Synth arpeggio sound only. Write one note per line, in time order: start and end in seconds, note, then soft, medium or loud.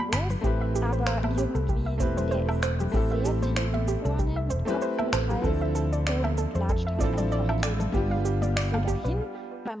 0.00 0.12 B5 loud
0.13 0.29 B5 loud
0.30 0.44 B4 medium
0.44 0.60 G4 medium
0.61 0.75 E5 medium
0.75 0.85 G4 loud
0.92 1.00 C5 medium
1.06 1.22 C5 loud
1.24 1.31 E5 medium
1.38 1.54 G4 medium
1.55 1.68 A4 medium
1.69 1.85 G4 medium
1.86 2.00 E5 medium
2.00 2.10 C5 medium
2.17 2.25 C5 medium
2.31 2.47 C5 loud
2.49 2.56 E5 medium
2.63 2.72 C5 loud
2.80 2.88 G4 medium
2.94 3.10 G4 medium
3.12 3.25 E5 medium
3.25 3.35 G4 loud
3.42 3.50 C5 medium
3.57 3.72 C5 loud
3.74 3.81 E5 medium
3.88 4.04 G4 medium
4.05 4.18 A4 medium
4.19 4.35 G4 medium
4.36 4.50 E5 medium
4.50 4.60 C5 medium
4.67 4.75 C5 medium
4.82 4.97 C5 loud
4.99 5.06 E5 medium
5.13 5.22 C5 loud
5.30 5.38 G4 medium
5.44 5.60 A4 medium
5.61 5.75 E5 medium
5.75 5.85 A4 loud
5.92 6.00 D5 medium
6.07 6.22 D5 loud
6.24 6.32 E5 medium
6.38 6.54 A4 medium
6.55 6.68 C5 medium
6.69 6.85 A4 medium
6.87 7.00 E5 medium
7.00 7.10 D5 medium
7.18 7.25 D5 medium
7.32 7.47 D5 loud
7.49 7.57 E5 medium
7.63 7.72 D5 loud
7.80 7.87 A4 medium
7.94 8.10 G4 medium
8.11 8.25 F5 medium
8.25 8.35 G4 medium
8.42 8.50 D5 medium
8.56 8.72 D5 loud
8.74 8.81 F5 medium
8.87 9.04 G4 loud
9.04 9.17 B4 medium